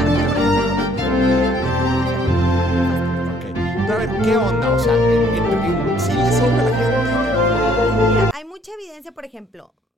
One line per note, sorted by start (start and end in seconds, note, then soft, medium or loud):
0.00 0.28 F1 medium
0.00 0.28 F2 medium
0.00 0.34 A3 medium
0.00 0.33 D4 medium
0.00 0.83 D4 medium
0.00 0.38 A4 medium
0.00 0.34 D5 medium
0.06 0.15 A5 medium
0.15 0.23 A3 medium
0.15 0.23 F4 soft
0.15 0.24 A4 medium
0.15 0.24 D5 medium
0.15 0.25 G5 medium
0.26 0.35 A5 medium
0.34 0.91 G1 medium
0.34 0.91 G2 medium
0.34 0.81 A#3 medium
0.34 0.44 A#3 medium
0.34 0.81 D4 medium
0.34 0.43 D4 medium
0.34 0.43 G4 medium
0.34 0.99 A#4 medium
0.34 0.82 A#4 medium
0.34 0.44 D5 medium
0.34 0.77 A#5 medium
0.56 0.64 A#3 medium
0.56 0.64 D4 medium
0.56 0.65 G4 medium
0.56 0.65 D5 medium
0.76 0.85 A#3 medium
0.76 0.85 D4 medium
0.76 0.85 G4 soft
0.76 0.84 D5 medium
0.76 0.86 G5 medium
0.97 1.58 C2 medium
0.97 1.58 C3 medium
0.97 1.58 A3 medium
0.97 1.57 C4 medium
0.97 1.58 C4 medium
0.97 1.57 F4 medium
0.97 1.57 A4 medium
0.97 1.65 A4 medium
0.97 1.57 C5 medium
0.97 1.61 C5 medium
0.97 1.06 F5 medium
1.20 1.30 G5 medium
1.32 1.41 A5 medium
1.43 1.47 F5 medium
1.54 1.63 G5 medium
1.61 2.27 E1 medium
1.61 2.27 E2 medium
1.61 2.26 G3 medium
1.61 2.25 C4 soft
1.61 2.25 C4 medium
1.61 2.25 C4 soft
1.61 2.25 G4 soft
1.61 2.27 G4 medium
1.61 2.25 C5 medium
1.61 2.26 C5 medium
1.61 2.27 C5 medium
1.61 1.84 A5 medium
1.86 2.06 A#5 medium
2.06 2.10 G5 medium
2.18 2.27 G5 medium
2.26 3.34 F1 medium
2.26 2.88 F2 medium
2.26 3.34 F2 medium
2.26 3.33 F3 medium
2.26 3.33 C4 soft
2.26 3.33 C4 medium
2.26 3.36 F4 soft
2.26 3.36 A4 medium
2.26 3.25 A4 medium
2.26 3.34 C5 medium
2.26 3.33 C5 soft
2.26 2.92 A5 medium
3.55 3.64 F1 medium
3.55 3.64 F2 medium
3.55 3.63 F3 medium
3.55 3.75 F4 medium
3.55 3.63 F4 medium
3.55 3.76 F4 medium
3.55 3.77 F5 medium
3.55 4.16 A5 medium
3.76 3.82 G1 medium
3.76 3.81 G2 soft
3.76 3.81 G3 medium
3.76 3.87 G4 medium
3.76 3.88 G4 soft
3.76 3.88 G4 medium
3.76 3.88 G5 soft
3.87 3.99 A2 soft
3.87 3.92 A3 soft
3.87 3.92 A4 soft
3.87 3.98 A4 medium
3.87 3.92 A4 medium
3.87 3.93 A5 medium
3.97 4.09 F1 medium
3.97 4.09 F2 soft
3.97 4.02 F3 medium
3.97 4.02 F4 medium
3.97 4.03 F4 medium
3.97 4.03 F4 soft
3.97 4.04 F5 soft
4.08 4.14 G2 soft
4.08 4.19 G3 medium
4.08 4.19 G4 soft
4.08 4.19 G4 medium
4.08 4.20 G4 soft
4.08 4.20 G5 soft
4.18 4.28 A1 medium
4.18 4.28 A2 medium
4.18 4.40 A3 medium
4.18 4.40 A4 medium
4.18 4.27 A4 medium
4.18 4.41 A4 medium
4.18 4.85 F5 medium
4.18 4.42 A5 medium
4.40 4.62 A#1 medium
4.40 4.62 A#2 medium
4.40 4.61 A#3 medium
4.40 4.62 A#4 medium
4.40 4.49 A#4 soft
4.40 4.49 A#4 medium
4.40 4.62 A#5 medium
4.60 4.83 C2 medium
4.60 4.83 C3 medium
4.60 4.68 C4 medium
4.60 4.70 C5 medium
4.60 4.82 C5 medium
4.60 4.83 C5 medium
4.60 4.83 C6 medium
4.82 5.25 A#1 medium
4.82 5.25 A#2 medium
4.82 5.24 A#3 medium
4.82 5.25 A#4 medium
4.82 5.24 A#4 medium
4.82 5.25 A#4 medium
4.82 5.47 D5 medium
4.82 5.25 A#5 medium
5.23 5.46 A1 medium
5.23 5.46 A2 medium
5.23 5.46 A3 medium
5.23 5.45 A4 medium
5.23 5.46 A4 medium
5.23 5.46 A5 medium
5.44 5.67 G1 medium
5.44 5.68 G2 medium
5.44 5.54 G3 medium
5.44 5.52 G4 medium
5.44 5.55 G4 medium
5.44 5.67 G4 medium
5.44 6.08 E5 medium
5.44 5.67 G5 medium
5.65 5.77 F1 medium
5.65 5.78 F2 medium
5.65 5.71 F3 medium
5.65 5.70 F4 medium
5.65 5.77 F4 medium
5.65 5.71 F4 medium
5.65 5.78 F5 soft
5.75 5.88 D2 medium
5.75 5.88 D3 soft
5.75 5.80 D4 medium
5.75 5.82 D4 medium
5.75 5.89 D5 medium
5.79 5.83 D4 medium
5.85 5.98 G1 medium
5.85 5.99 G3 medium
5.85 5.90 G4 medium
5.85 5.91 G4 medium
5.85 5.99 G4 medium
5.89 5.99 G2 medium
5.89 5.93 G5 medium
5.96 6.09 F3 medium
5.96 6.08 F4 medium
5.96 6.04 F4 soft
5.96 6.09 F5 soft
6.00 6.10 F2 soft
6.07 6.68 B1 medium
6.07 6.68 B2 medium
6.07 6.68 D4 medium
6.07 6.29 G4 medium
6.07 6.71 D5 medium
6.07 6.68 F5 medium
6.07 6.68 G5 medium
6.07 6.31 G5 medium
6.30 6.35 A4 medium
6.30 6.41 A5 medium
6.40 6.45 B4 medium
6.40 6.46 B5 medium
6.51 6.61 G4 medium
6.51 6.57 G5 medium
6.61 6.72 A4 medium
6.61 6.72 A5 medium
6.71 7.34 A#1 medium
6.71 7.34 A#2 medium
6.71 7.35 C4 medium
6.71 6.93 A#4 medium
6.71 7.35 E5 medium
6.71 7.33 G5 medium
6.71 7.36 G5 medium
6.71 6.78 A#5 medium
6.93 7.02 C5 medium
6.93 7.14 C6 medium
7.13 7.34 D5 medium
7.13 7.20 D6 medium
7.34 8.31 A1 medium
7.34 8.31 A2 medium
7.34 7.96 F4 medium
7.34 7.55 C5 medium
7.34 8.31 F5 medium
7.34 7.95 F5 medium
7.34 7.96 A5 medium
7.34 7.56 C6 medium
7.55 7.64 A4 medium
7.55 7.77 A5 medium
7.76 7.86 A#4 medium
7.76 7.83 A#5 medium
7.96 8.31 F4 medium
7.96 8.17 A4 loud
7.96 8.31 F5 medium
7.96 8.31 A5 medium
7.96 8.18 A5 medium
8.18 8.23 G4 medium
8.18 8.23 G5 medium